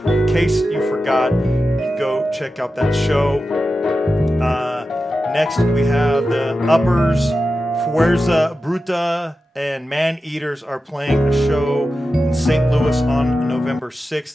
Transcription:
0.04 fingered electric bass G#1, felt piano G#3 D#4 F#4, vibraphone F#4
0.08 felt piano A#4 B4
0.64 vibraphone G#4
0.73 felt piano G#3 D#4 F#4
0.77 felt piano A#4 B4
1.07 felt piano G#3 D#4 F#4, vibraphone B4
1.11 felt piano A#4 B4
1.20 felt piano C#5
1.31 fingered electric bass A#1
1.44 fingered electric bass B1, vibraphone C#5
1.79 vibraphone D#5
2.80 fingered electric bass G#1, felt piano G#3 D#4 F#4
2.84 felt piano A#4 B4
3.49 felt piano G#3 D#4 F#4
3.53 felt piano A#4 C#5
3.83 felt piano G#3 D#4 F#4
3.87 felt piano A#4 C#5
4.07 fingered electric bass G#1
4.20 fingered electric bass D#2
4.90 felt piano C#5 F5
5.11 felt piano D#5 F#5
5.24 felt piano F5 G#5
5.45 felt piano G#5 B5
5.56 fingered electric bass A#1, felt piano A#2 A#3 F4, vibraphone G#4
5.60 felt piano G#4 C5
5.68 felt piano C#5
6.15 vibraphone A#4
6.25 felt piano A#2 A#3 F4
6.29 felt piano G#4 A#4
6.59 felt piano A#2 A#3 F4, vibraphone C#5
6.63 felt piano G#4 C#5
6.83 fingered electric bass B1
6.96 fingered electric bass C#2, vibraphone D#5
7.32 vibraphone F5
7.97 fingered electric bass A#1, felt piano A#2 A#3 F4 F#4
8.02 felt piano G#4 C#5
11.07 fingered electric bass C#2, felt piano C#3 B3 D#4, analog synth pad D#3 B3 C#4 F4, vibraphone G#4
11.12 felt piano F4 C#5
11.67 vibraphone B4
12.14 fingered electric bass D#2, vibraphone C#5
12.46 fingered electric bass B1, felt piano B2 B3 D#4, analog synth pad F#3 A#4, vibraphone D#5
12.50 felt piano A#4 C#5
12.80 fingered electric bass B1, felt piano B2 B3 D#4, vibraphone F#5
12.84 felt piano A#4 D#5

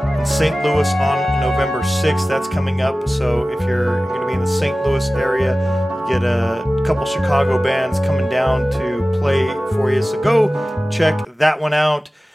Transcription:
Already playing: hammered dulcimer G#3
0.02 fingered electric bass C#2, accordion G#4, ney D5
0.07 accordion C#5, ney F5
0.15 accordion B4, ney D5
0.28 hammered dulcimer G#3 C#4 F4 G#4, accordion A4, ney C#5
0.51 hammered dulcimer G#3 C#4 F4 G#4, accordion C#5, ney F5
0.74 fingered electric bass F#2, accordion C#5, ney F#5
1.03 hammered dulcimer A3 C#4 F#4 A4
1.28 fingered electric bass C#2
1.55 hammered dulcimer A3 C#4 F#4 A4
1.82 fingered electric bass F#2
2.07 hammered dulcimer A3 C#4 F#4 A4
2.29 hammered dulcimer A3 C#4 F#4 A4
2.52 fingered electric bass F#2
2.82 hammered dulcimer A3 C#4 F#4 A4, ney G#4
3.06 fingered electric bass C#2, ney A4
3.35 hammered dulcimer A3 C#4 F#4 A4
3.59 fingered electric bass F#2, ney B4
3.86 hammered dulcimer A3 C#4 F#4 A4
4.08 hammered dulcimer A3 C#4 F#4 A4, ney B4
4.31 fingered electric bass F#2, ney A4
4.61 hammered dulcimer A3 C#4 F#4 A4, ney C#5
4.86 fingered electric bass C#2
5.14 hammered dulcimer A3 C#4 F#4 A4, ney B4
5.38 fingered electric bass F#2, ney C#5
5.65 hammered dulcimer A3 C#4 F#4 A4
5.89 hammered dulcimer A3 C#4 F#4 A4
6.13 fingered electric bass F#2
6.41 hammered dulcimer A3 C#4 F#4 A4
6.65 fingered electric bass C#2, ney A4
6.94 hammered dulcimer A3 C#4 F#4 A4, ney C#5
7.18 fingered electric bass F#2, ney B4
7.46 hammered dulcimer A3 C#4 F#4 A4
7.66 hammered dulcimer A3 C#4 F#4 A4, ney D5
7.90 fingered electric bass F#2, ney C#5
8.19 hammered dulcimer A3 C#4 F#4 A4
8.44 fingered electric bass C#2, ney B4
8.73 hammered dulcimer A3 C#4 F#4 A4, ney C#5
8.96 fingered electric bass F#2, ney A4
9.24 hammered dulcimer A3 C#4 F#4 A4
9.47 hammered dulcimer A3 C#4 F#4 A4, ney B4
9.54 ney A4
9.59 ney B4
9.70 fingered electric bass G#2, ney G#4
9.99 hammered dulcimer G#3 B3 D4 G#4, ney A4
10.23 fingered electric bass D3, ney B4
10.54 hammered dulcimer G#3 B3 D4 G#4
10.77 fingered electric bass G#2
11.03 hammered dulcimer G#3 B3 D4 G#4

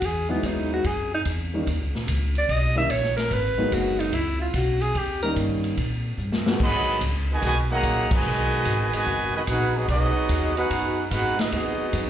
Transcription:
0.02 upright bass E2, alto saxophone G#4, kick, ride
0.29 grand piano F#3 G#3 B3 D#4 E4, alto saxophone B3
0.43 upright bass D#2, alto saxophone D#4, kick, hi-hat pedal, ride
0.74 alto saxophone F#4
0.84 upright bass F#2, alto saxophone G#4, kick, ride
1.15 alto saxophone D#4
1.25 upright bass E2, kick, hi-hat pedal, ride
1.54 grand piano D#3 G3 A#3 C#4 D#4
1.67 upright bass D#2, kick, ride
1.80 upright bass C#2
1.93 upright bass A#1, snare
2.07 upright bass C#2, kick, hi-hat pedal, ride
2.35 alto saxophone D5, ride
2.49 upright bass B1, alto saxophone D#5, kick, ride
2.75 grand piano D#3 G3 A#3 C#4 D#4, alto saxophone E5
2.90 upright bass A#1, alto saxophone C#5, kick, hi-hat pedal, ride
3.03 snare
3.17 alto saxophone A#4, snare, ride
3.31 upright bass G#1, alto saxophone B4, kick, ride
3.58 grand piano F#3 G#3 A#3 B3 D#4, muted upright bass stroke
3.71 upright bass F#1, alto saxophone F#4, kick, hi-hat pedal, ride
4.00 alto saxophone D#4, ride
4.13 upright bass C#2, alto saxophone E4, kick, ride
4.41 alto saxophone F4
4.53 upright bass B1, alto saxophone F#4, kick, hi-hat pedal, ride
4.81 alto saxophone G#4, ride
4.95 upright bass D#2, alto saxophone G4, kick, ride
5.22 grand piano D#3 G3 A#3 C#4 D#4, alto saxophone A#4
5.36 upright bass G2, kick, hi-hat pedal, ride
5.64 ride
5.77 upright bass A#2, kick, ride
6.17 upright bass G2, hi-hat pedal
6.32 snare
6.46 grand piano F#3 G#3 A#3 B3 F#4, snare
6.60 upright bass G#2, trombone section D#3 F#3 B3, trumpet section G#4 D#5 F#5 B5, kick, crash
7.01 upright bass C#2, kick, hi-hat pedal, ride
7.30 trombone section B2 D#3 G#3, trumpet section F#4 B4 D#5 G#5
7.41 upright bass B1, trombone section B2 D#3 G#3, kick, ride
7.46 trumpet section F#4 B4 D#5 G#5
7.70 trombone section D#3 F#3 A#3, trumpet section G#4 D#5 F#5 A#5
7.83 upright bass A#1, kick, hi-hat pedal, ride
8.11 trombone section B2 D#3 G#3, trumpet section F#4 B4 D#5 G#5, kick, crash
8.24 upright bass B1
8.65 upright bass G#1, kick, hi-hat pedal, ride
8.93 trombone section B2 D#3 G#3, trumpet section B4 D#5 G#5, muted upright bass stroke, ride
8.97 trumpet section F#4
9.06 upright bass F#1, kick
9.34 trombone section B2 D#3 G#3, trumpet section F#4 B4 D#5 G#5, muted upright bass stroke
9.47 upright bass A#1, trombone section B3 D#4 F#4, trumpet section D#4 G#4 B4 F#5, kick, hi-hat pedal, ride
9.75 trombone section F#3 B3 D#4, trumpet section B3 F#4 G#4 D#5
9.87 upright bass B1, trombone section F#3 B3 D#4, trumpet section B3 F#4 G#4 D#5, kick, ride
10.16 muted upright bass stroke
10.29 upright bass D#2, kick, hi-hat pedal, ride
10.56 trombone section B3 D#4 F#4, trumpet section D#4 G#4 B4 F#5, ride
10.70 upright bass F#2, kick, ride
11.09 upright bass G#2, trombone section B3 D#4 F#4, trumpet section D#4 G#4 B4 F5 F#5, kick, hi-hat pedal, ride
11.37 trombone section F#3 B3 D#4, trumpet section B3 F#4 G#4 D#5, snare, ride
11.51 upright bass D#2, trombone section F#3 B3 D#4, trumpet section B3 F#4 G#4 D#5, kick, ride
11.80 muted upright bass stroke
11.93 upright bass F#2, kick, hi-hat pedal, ride

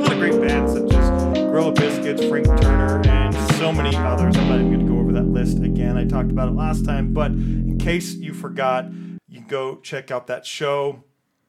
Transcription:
Already playing: tine electric piano G#3 C4 D4 G#4 C5 D5
0.04 tine electric piano G3 G4, finger snap, snare, closed hi-hat, shaker
0.22 tine electric piano A4
0.30 tine electric piano A#3 A#4, shaker
0.48 fm bass C2, closed hi-hat, shaker
0.75 shaker
0.90 fm bass D#2, tine electric piano G3 C4 F4 C5, kick, closed hi-hat, shaker
1.19 shaker
1.33 tine electric piano D#4 D#5, closed hi-hat
1.61 shaker
1.75 finger snap, snare, closed hi-hat, shaker
2.02 shaker
2.19 tine electric piano A#3 A#4, closed hi-hat
2.44 fm bass D2, kick, shaker
2.62 fm bass F2, tine electric piano G#3 D#4 G4 G#4, kick, closed hi-hat, shaker
2.88 shaker
3.04 fm bass G2, kick, closed hi-hat
3.32 fm bass D2, snare, shaker
3.48 finger snap, snare, closed hi-hat, shaker
3.74 fm bass D#2, shaker
3.91 fm bass E2, closed hi-hat, shaker
4.18 tine electric piano F3, shaker
4.27 tine electric piano G#3
4.33 fm bass F1, tine electric piano C4, snare, open hi-hat, shaker
4.42 tine electric piano D#4
4.49 tine electric piano G4

